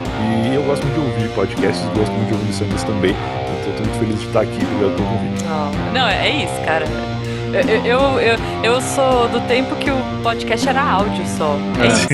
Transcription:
0.05 0.78 C1 medium
0.05 0.80 C2 loud
0.05 kick medium
0.05 ride loud
0.43 ride medium
0.81 1.53 A#1 loud
0.81 1.56 A#2 medium
0.81 kick loud
0.81 ride loud
1.20 ride medium
1.57 1.93 F1 medium
1.57 1.94 F2 loud
1.57 snare loud
1.57 ride loud
1.95 2.67 G1 medium
1.95 2.69 G2 loud
1.95 kick loud
1.95 ride medium
2.16 snare soft
2.33 ride medium
2.71 3.06 F1 medium
2.71 3.07 F2 loud
2.71 kick loud
2.71 ride medium
3.08 3.80 C1 medium
3.08 3.83 C2 loud
3.08 kick loud
3.08 ride medium
3.47 ride medium
3.84 4.56 A#1 loud
3.84 4.59 A#2 loud
3.84 kick loud
3.84 ride medium
4.22 ride medium
4.60 4.95 F1 loud
4.60 4.96 F2 loud
4.60 snare loud
4.60 ride loud
4.98 5.69 G1 medium
4.98 5.72 G2 loud
4.98 kick loud
4.98 ride medium
5.36 ride medium
5.73 6.08 F1 medium
5.73 6.10 F2 loud
5.73 kick loud
5.73 ride medium
6.10 6.82 C1 medium
6.10 6.85 C2 medium
6.10 kick loud
6.10 ride medium
6.48 ride medium
6.85 7.57 A#1 medium
6.85 7.60 A#2 medium
6.85 kick loud
6.85 ride loud
7.24 ride medium
7.60 7.96 F1 loud
7.60 7.97 F2 loud
7.60 snare loud
7.60 ride loud
7.98 8.34 G1 medium
7.98 8.35 G2 loud
7.98 kick loud
7.98 ride medium
8.20 snare soft
8.36 8.72 F1 medium
8.36 8.73 F2 loud
8.36 kick loud
8.36 ride medium
8.74 9.09 C1 medium
8.74 9.10 C2 loud
8.74 ride medium
9.11 9.83 C1 loud
9.11 9.85 C2 loud
9.11 kick loud
9.11 ride medium
9.49 ride medium
9.86 10.58 A#1 medium
9.86 10.60 A#2 medium
9.86 kick loud
9.86 ride medium
10.24 ride medium
10.61 10.97 F1 medium
10.61 10.98 F2 loud
10.61 snare loud
10.61 ride medium
10.98 11.71 G1 medium
10.98 11.73 G2 loud
10.98 kick loud
10.98 ride medium
11.37 ride medium
11.74 12.08 F1 loud
11.74 12.08 F2 loud
11.74 kick loud
11.74 ride medium

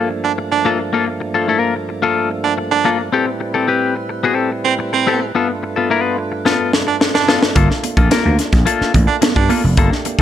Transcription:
0.00 3.10 G2 medium
0.00 3.09 F3 medium
0.00 3.10 A3 medium
0.00 3.10 A#3 medium
0.00 3.10 D4 medium
0.10 muted clean electric guitar stroke soft
0.24 0.33 D4 medium
0.24 muted clean electric guitar stroke soft
0.38 muted clean electric guitar stroke soft
0.52 0.69 D4 medium
0.52 muted clean electric guitar stroke soft
0.65 0.80 A#3 medium
0.65 0.79 F4 medium
0.65 0.78 A4 medium
0.79 muted clean electric guitar stroke soft
0.93 1.08 A#3 medium
0.93 1.06 F4 medium
0.93 1.05 A4 medium
1.06 muted clean electric guitar stroke medium
1.20 muted clean electric guitar stroke soft
1.34 1.47 A#3 medium
1.34 1.46 F4 medium
1.34 1.46 A4 medium
1.48 1.59 A3 medium
1.48 1.59 E4 medium
1.48 1.74 A#4 loud
1.59 1.73 A#3 medium
1.59 1.74 F4 medium
1.76 muted clean electric guitar stroke soft
1.89 muted clean electric guitar stroke soft
2.02 2.28 A#3 medium
2.02 2.28 F4 medium
2.02 2.29 A4 loud
2.31 muted clean electric guitar stroke soft
2.44 2.53 D4 medium
2.44 muted clean electric guitar stroke soft
2.58 muted clean electric guitar stroke soft
2.71 2.89 D4 loud
2.71 muted clean electric guitar stroke soft
2.85 3.01 A#3 medium
2.85 2.99 F4 medium
2.85 2.98 A4 medium
2.99 muted clean electric guitar stroke soft
3.13 5.32 A2 medium
3.13 5.32 G3 medium
3.13 3.28 C4 medium
3.13 5.32 C4 medium
3.13 5.32 E4 medium
3.13 3.26 G4 loud
3.13 3.26 A4 loud
3.13 7.52 B4 medium
3.27 muted clean electric guitar stroke medium
3.40 muted clean electric guitar stroke soft
3.54 3.66 C4 medium
3.54 3.67 G4 medium
3.54 3.66 A4 medium
3.67 3.94 C4 medium
3.67 3.94 G4 medium
3.67 3.94 B4 medium
3.95 muted clean electric guitar stroke soft
4.09 muted clean electric guitar stroke soft
4.23 4.34 B3 medium
4.23 4.35 F#4 medium
4.23 4.50 A4 medium
4.34 4.49 C4 medium
4.34 4.50 G4 medium
4.52 muted clean electric guitar stroke soft
4.65 4.74 C4 medium
4.65 muted clean electric guitar stroke soft
4.79 muted clean electric guitar stroke soft
4.93 5.29 C4 medium
4.93 muted clean electric guitar stroke soft
5.07 5.22 C4 medium
5.07 5.21 G4 medium
5.07 5.20 A4 medium
5.21 muted clean electric guitar stroke soft
5.35 7.54 G2 medium
5.35 10.21 A3 medium
5.35 5.50 B3 medium
5.35 10.21 D4 medium
5.35 9.73 F4 medium
5.35 5.48 F4 medium
5.35 5.47 A4 medium
5.49 muted clean electric guitar stroke medium
5.63 muted clean electric guitar stroke soft
5.76 5.89 B3 medium
5.76 5.88 F4 medium
5.76 5.88 A4 medium
5.90 6.01 A#3 medium
5.90 6.02 E4 medium
5.90 6.16 B4 loud
6.01 6.15 B3 medium
6.01 6.16 F4 medium
6.18 muted clean electric guitar stroke soft
6.32 muted clean electric guitar stroke soft
6.45 6.71 B3 medium
6.45 6.71 F4 loud
6.45 6.71 A4 medium
6.45 snare medium
6.73 muted clean electric guitar stroke soft
6.73 snare medium
6.87 6.96 D4 medium
6.87 muted clean electric guitar stroke soft
7.01 muted clean electric guitar stroke soft
7.01 snare medium
7.15 7.32 D4 loud
7.15 muted clean electric guitar stroke soft
7.15 snare medium
7.28 7.43 B3 medium
7.28 7.42 F4 medium
7.28 7.41 A4 medium
7.28 snare medium
7.42 muted clean electric guitar stroke soft
7.42 snare medium
7.56 7.67 G1 loud
7.56 7.71 A#3 medium
7.56 10.21 A#3 medium
7.56 7.69 F4 medium
7.56 7.69 A4 loud
7.56 kick loud
7.56 closed hi-hat medium
7.56 muted conga medium
7.70 muted clean electric guitar stroke medium
7.70 snare soft
7.83 muted clean electric guitar stroke soft
7.83 closed hi-hat medium
7.83 muted conga soft
7.97 8.08 A#1 medium
7.97 8.09 A#3 medium
7.97 8.09 F4 medium
7.97 8.09 A4 medium
7.97 kick medium
7.97 closed hi-hat soft
8.11 8.36 A#3 medium
8.11 8.37 F4 medium
8.11 8.37 A#4 medium
8.11 snare loud
8.11 closed hi-hat loud
8.11 high conga medium
8.25 8.36 D2 medium
8.39 muted clean electric guitar stroke soft
8.39 snare soft
8.39 closed hi-hat medium
8.52 8.64 A#1 loud
8.52 muted clean electric guitar stroke soft
8.52 kick loud
8.52 snare soft
8.52 closed hi-hat medium
8.66 8.92 A#3 medium
8.66 8.92 F4 medium
8.66 8.92 A4 medium
8.66 closed hi-hat medium
8.81 muted slap bass stroke soft
8.81 snare soft
8.94 9.05 A1 medium
8.94 muted clean electric guitar stroke soft
8.94 kick medium
8.94 closed hi-hat medium
8.94 muted conga soft
9.07 9.16 D4 medium
9.07 muted clean electric guitar stroke soft
9.21 muted clean electric guitar stroke soft
9.21 snare loud
9.21 closed hi-hat loud
9.21 high conga medium
9.36 9.47 G2 medium
9.36 9.54 D4 medium
9.36 kick medium
9.49 9.61 A#3 medium
9.49 9.62 F4 medium
9.49 9.62 A4 medium
9.49 open hi-hat medium
9.49 high conga medium
9.64 9.78 F1 medium
9.64 muted clean electric guitar stroke soft
9.77 9.88 G1 medium
9.77 9.93 A#3 medium
9.77 9.91 F4 medium
9.77 10.21 G4 medium
9.77 9.90 A4 loud
9.77 kick loud
9.77 closed hi-hat medium
9.77 muted conga soft
9.91 muted clean electric guitar stroke medium
9.91 snare soft
10.05 muted clean electric guitar stroke soft
10.05 closed hi-hat medium
10.05 muted conga soft

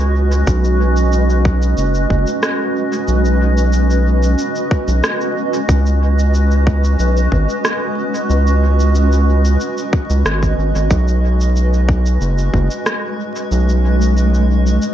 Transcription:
0.00 0.44 C#2 medium
0.00 10.90 G#3 medium
0.00 14.93 C#4 medium
0.00 14.93 F#4 medium
0.00 14.93 B4 medium
0.00 14.93 D#5 medium
0.32 shaker soft
0.47 1.75 B1 loud
0.47 kick loud
0.47 shaker medium
0.64 shaker soft
0.97 shaker soft
1.12 shaker medium
1.30 shaker soft
1.45 kick loud
1.62 shaker soft
1.78 2.07 F#1 medium
1.78 shaker medium
1.95 shaker soft
2.10 2.25 F#1 loud
2.10 kick medium
2.27 shaker soft
2.43 cross-stick loud
2.43 shaker medium
2.93 shaker soft
3.08 4.36 B1 loud
3.08 shaker medium
3.25 shaker soft
3.58 shaker soft
3.73 shaker medium
3.90 shaker soft
4.23 shaker soft
4.38 shaker medium
4.55 shaker soft
4.71 kick loud
4.88 5.02 B1 medium
4.88 shaker soft
5.04 cross-stick loud
5.04 shaker medium
5.21 shaker soft
5.54 shaker soft
5.69 6.96 C#2 loud
5.69 kick loud
5.69 shaker medium
5.86 shaker soft
6.19 shaker soft
6.34 shaker medium
6.51 shaker soft
6.67 kick loud
6.84 shaker soft
6.99 7.28 B1 medium
6.99 shaker medium
7.17 shaker soft
7.32 7.47 G#1 loud
7.32 kick medium
7.49 shaker soft
7.65 cross-stick medium
7.65 shaker medium
8.15 shaker soft
8.30 9.57 C#2 loud
8.30 shaker soft
8.47 shaker soft
8.80 shaker soft
8.95 shaker soft
9.12 shaker soft
9.45 shaker soft
9.60 shaker soft
9.78 shaker soft
9.93 kick loud
10.10 10.24 C#2 medium
10.10 shaker soft
10.25 10.54 G#1 loud
10.25 cross-stick medium
10.25 shaker medium
10.43 kick medium
10.43 shaker soft
10.58 10.73 G#1 medium
10.75 10.89 G#1 medium
10.75 shaker soft
10.91 12.18 B1 loud
10.91 14.93 G#3 medium
10.91 kick loud
10.91 shaker soft
11.08 shaker soft
11.41 shaker soft
11.56 shaker soft
11.74 shaker soft
11.89 kick loud
12.06 shaker soft
12.21 12.50 F#1 loud
12.21 shaker soft
12.38 shaker soft
12.54 12.69 F#1 loud
12.54 kick medium
12.71 shaker soft
12.86 cross-stick medium
12.86 shaker soft
13.36 shaker soft
13.51 14.79 B1 loud
13.51 shaker soft
13.69 shaker soft
14.02 shaker soft
14.17 shaker soft
14.34 shaker soft
14.67 shaker soft
14.82 shaker soft

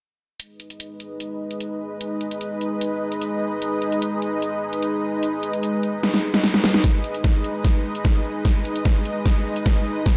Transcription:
0.40 6.80 G#3 medium
0.40 6.80 D#4 medium
0.40 6.80 B4 medium
0.40 6.80 D#5 medium
0.40 closed hi-hat medium
0.60 closed hi-hat medium
0.70 closed hi-hat soft
0.80 closed hi-hat medium
1.00 closed hi-hat medium
1.20 closed hi-hat medium
1.51 closed hi-hat medium
1.60 closed hi-hat medium
2.01 closed hi-hat medium
2.21 closed hi-hat soft
2.31 closed hi-hat soft
2.41 closed hi-hat medium
2.61 closed hi-hat soft
2.81 closed hi-hat medium
3.12 closed hi-hat medium
3.22 closed hi-hat medium
3.62 closed hi-hat medium
3.82 closed hi-hat soft
3.92 closed hi-hat soft
4.02 closed hi-hat medium
4.22 closed hi-hat soft
4.42 closed hi-hat medium
4.73 closed hi-hat soft
4.83 closed hi-hat medium
5.23 closed hi-hat medium
5.43 closed hi-hat soft
5.53 closed hi-hat soft
5.63 closed hi-hat medium
5.83 closed hi-hat soft
6.03 snare medium
6.03 closed hi-hat medium
6.14 snare medium
6.34 snare medium
6.34 closed hi-hat soft
6.44 snare medium
6.44 closed hi-hat medium
6.54 snare medium
6.64 snare medium
6.74 snare medium
6.84 10.16 G#3 medium
6.84 10.16 D#4 medium
6.84 10.16 B4 medium
6.84 10.16 D#5 medium
6.84 kick medium
6.84 snare soft
6.84 closed hi-hat medium
7.04 closed hi-hat medium
7.14 closed hi-hat medium
7.24 kick medium
7.24 snare soft
7.24 closed hi-hat medium
7.44 closed hi-hat medium
7.64 kick loud
7.64 snare soft
7.64 closed hi-hat medium
7.95 closed hi-hat medium
8.05 kick medium
8.05 snare soft
8.05 closed hi-hat medium
8.45 kick medium
8.45 snare medium
8.45 closed hi-hat medium
8.65 closed hi-hat medium
8.76 closed hi-hat soft
8.85 kick medium
8.85 snare medium
8.85 closed hi-hat medium
9.05 closed hi-hat medium
9.26 kick medium
9.26 snare medium
9.26 closed hi-hat medium
9.56 closed hi-hat medium
9.66 kick medium
9.66 snare medium
9.66 closed hi-hat medium
10.06 kick medium
10.06 snare medium
10.06 closed hi-hat medium

